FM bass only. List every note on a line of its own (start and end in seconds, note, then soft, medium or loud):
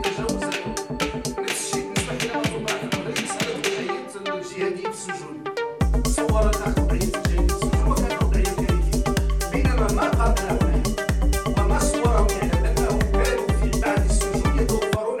0.18 0.25 G1 loud
0.29 0.37 G1 medium
0.66 0.73 F1 medium
0.90 0.97 G1 medium
1.01 1.09 A#1 loud
1.14 1.21 G1 medium
1.25 1.33 G1 loud
1.73 1.81 G1 medium
2.10 2.17 G1 loud
2.21 2.29 G1 medium
2.58 2.65 F1 medium
2.82 2.89 G1 medium
3.06 3.13 G1 loud
3.17 3.25 F1 medium
3.54 3.68 A#1 medium
3.78 3.85 G1 loud
5.94 6.01 G1 loud
6.05 6.13 G1 medium
6.42 6.49 F1 medium
6.66 6.73 G1 medium
6.90 6.97 G1 loud
7.01 7.09 F1 medium
7.38 7.52 A#1 loud
7.62 7.69 G1 loud
7.86 7.93 G1 loud
7.97 8.05 G1 medium
8.34 8.41 F1 medium
8.58 8.65 G1 medium
8.93 9.01 G1 medium
9.06 9.13 G1 loud
9.54 9.68 A1 medium
9.78 9.85 G1 loud
9.89 9.97 G1 medium
10.26 10.33 F1 medium
10.50 10.57 G1 medium
10.74 10.81 G1 loud
10.85 10.93 F1 medium
11.22 11.36 A#1 loud
11.46 11.53 G1 loud
11.70 11.77 G1 loud
11.81 11.89 G1 medium
12.18 12.25 F1 medium
12.42 12.49 G1 medium
12.77 12.85 G1 medium
12.90 13.27 G1 loud
13.25 13.33 F1 medium
13.62 13.69 G1 loud
13.73 13.81 G1 medium
14.10 14.17 F1 medium
14.34 14.41 G1 medium
14.58 14.65 G1 loud
14.69 14.77 F1 loud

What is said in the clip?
تجاوزات نفس الشيء بالنسبة حينما تطرح في المغرب مسألة وضعيه الجهاديين في السجون. صور الأخ وضعيه الجهاديين في السجون وكان وضعيه كارثية. بينما ما قراناه نحن وما صوره الاعلام أنهم كانوا في بعد السجون يتوفرون